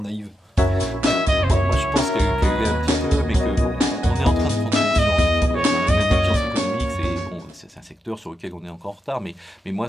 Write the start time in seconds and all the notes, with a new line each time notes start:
0.57 F#1 F#3 C#4 E4 F#4 A#4 E5, kick, closed hi-hat, tambourine
0.80 A#1, snare, closed hi-hat, tambourine
1.04 C#4 F#4 A#4 D#5 E5, snare, clap, closed hi-hat, tambourine
1.26 A#1 D#5, kick, closed hi-hat, tambourine
1.38 F#1
1.44 C5
1.50 F#1 C#4 F#4 A#4 C#5 E5, kick, closed hi-hat, tambourine
1.72 C#2, kick, closed hi-hat, tambourine
1.96 C#4 F#4 A#4 E5, snare, clap, closed hi-hat, tambourine
2.19 G#1, kick, closed hi-hat, tambourine
2.30 C2
2.41 B1 B2 B3 F#4 B4 D#5 A#5, kick, closed hi-hat, tambourine
2.65 D#2, closed hi-hat, tambourine
2.87 B3 F#4 A#4 C#5, snare, clap, closed hi-hat, tambourine
2.94 D#5
3.11 D#2, kick, closed hi-hat, tambourine
3.34 B1 B3 F#4 A#4 C#5, kick, closed hi-hat, tambourine
3.40 D#5
3.57 B1 D#5, kick, closed hi-hat
3.80 B4 F#5 G#5, snare, clap, closed hi-hat, tambourine
4.03 F#2 A#4 F#5, kick, closed hi-hat, tambourine
4.10 A#5
4.14 F2, closed hi-hat
4.25 E2 E3 G#3 B3 E4 G#4 D#5, kick, closed hi-hat, tambourine
4.38 snare
4.49 G#2, snare, closed hi-hat, tambourine
4.72 B3 E4 G#4 D#5 E5, snare, clap, closed hi-hat, tambourine
4.95 G#2 D#5, kick, closed hi-hat, tambourine
5.08 E2
5.18 E2 B3 E4 G#4 D#5, kick, closed hi-hat, tambourine
5.42 B2, kick, closed hi-hat
5.48 D#5
5.55 C#5
5.63 B3 E4 G#4 C#5, snare, clap, closed hi-hat, tambourine
5.87 F#2 D#5, kick, closed hi-hat, tambourine
5.99 G2, closed hi-hat
6.10 F#2 F#3 A#3 C#4 F#4 C#5, kick, closed hi-hat
6.34 A#2 D5, kick, closed hi-hat, tambourine
6.55 A#3 C#4 F#4 C#5, snare, clap, closed hi-hat, tambourine
6.80 A#2, kick, closed hi-hat, tambourine
6.92 F#2
7.03 F#2 A#3 C#4 F#4 C#5, kick, snare, tambourine
7.15 snare
7.26 A#2
7.38 snare
7.49 A#3 C#4 F#4 E5, snare, clap, tambourine
7.73 E2, snare, tambourine
7.84 G2, snare